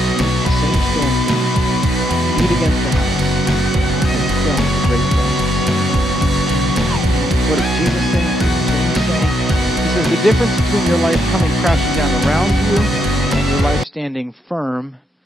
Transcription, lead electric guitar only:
Already playing: D#5
0.19 C#5
0.45 B4
2.97 F#5
4.05 D#5
4.59 C#5
4.85 C#5
7.59 G#5
8.41 F#5
8.69 F#5
8.96 D#5
9.50 F#5
10.05 F#5
11.69 F#5
12.77 D#5
13.32 E5
13.58 F#5

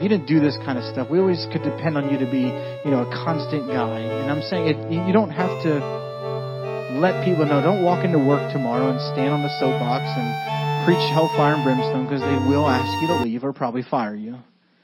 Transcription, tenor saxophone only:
0.34 C#4
0.74 C#4
1.16 C#4
1.60 C#4
2.01 D4
2.43 D4
2.84 D4
3.26 D4
3.68 A3
4.10 A3
4.54 A3
4.95 A3
5.37 A3
5.80 A3
6.22 A3
6.64 A3
7.06 A#3
7.47 A#3
7.89 A#3
8.31 A#3
8.74 A3
9.18 A3
9.60 A3
10.03 A3
10.47 A3
10.89 A3
11.34 A3
11.77 A3
12.21 A#3
12.65 A#3
13.09 A#3

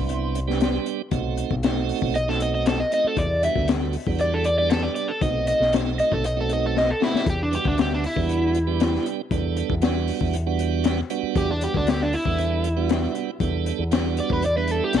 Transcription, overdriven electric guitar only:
Already playing: C6
2.16 D#5
2.29 A4
2.42 D#5
2.55 D#5
2.67 A4
2.80 D#5
2.94 D#5
3.07 A4
3.18 D5
3.45 E5
4.21 D5
4.34 A4
4.45 D5
4.58 D5
4.70 A4
4.83 D5
4.95 D5
5.08 A4
5.22 D#5
5.48 D#5
6.00 D#5
6.13 A4
6.25 D#5
6.41 A4
6.53 D#5
6.66 A4
6.78 D#5
6.91 A4
7.03 E4
7.30 G4
7.43 D4
7.55 G4
7.67 D4
7.81 G4
7.94 D4
8.06 E4
11.38 G4
11.51 D4
11.64 G4
11.77 D4
11.89 G4
12.02 D4
12.14 E4
14.20 D5
14.33 B4
14.46 D5
14.57 B4
14.71 A4
14.84 G4

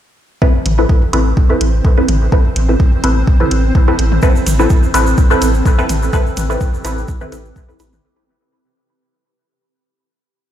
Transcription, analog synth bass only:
0.66 A1
1.13 A1
1.61 A1
2.08 A1
2.56 A1
3.04 A1
3.51 A1
3.99 A1
4.46 A1
4.94 A1
5.42 A1
5.89 A1
6.37 A1
6.85 A1
7.32 A1
7.80 A1

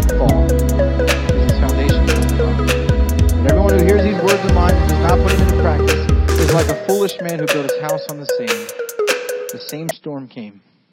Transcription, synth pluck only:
0.09 B4
0.30 E5
0.49 B4
0.79 C#5
0.99 B4
1.09 C#5
1.29 B4
1.49 C#5
1.89 B4
2.09 A#4
2.39 A#4
2.59 G#4
2.69 B4
2.89 B4
3.49 D#5
3.69 B4
3.99 C#5
4.19 B4
4.29 C#5
4.49 B4
4.69 C#5
5.09 B4
5.29 A#4
5.59 A#4
5.79 G4
5.89 A#4
6.09 G#4
6.29 G4
6.49 A#4
6.69 D#5
6.89 B4
7.19 C#5
7.39 B4
7.49 C#5
7.69 B4
7.89 C#5
8.29 B4
8.49 A#4
8.79 A#4
8.99 G#4
9.09 B4
9.29 B4

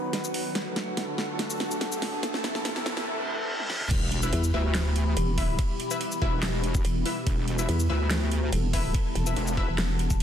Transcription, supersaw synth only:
Already playing: D#3 F#3 B3 F#4 B4
0.55 D3 A3 F#4 A4
2.23 C3 E3 E4 A4
3.91 B2 E3 G3 E4 G4
7.26 A4

